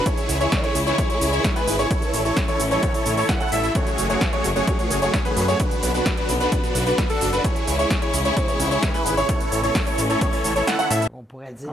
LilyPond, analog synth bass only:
\new Staff \with { instrumentName = "Analog synth bass" } { \clef bass \time 4/4 \key a \major \tempo 4 = 130 r8 cis,8 r8 cis,8 r8 cis,8 r8 gis,,8 | r8 a,,8 r8 a,,8 r8 a,8 r8 a,,8 | r8 fis,,8 r8 fis,,8 r8 fis,,8 r8 fis,8 | r8 b,,8 r8 b,,8 r8 b,,8 r8 fis,,8 |
r8 cis,8 r8 cis,8 r8 cis,8 r8 gis,,8 | r8 a,,8 r8 a,,8 r8 a,,8 r8 a,8 | }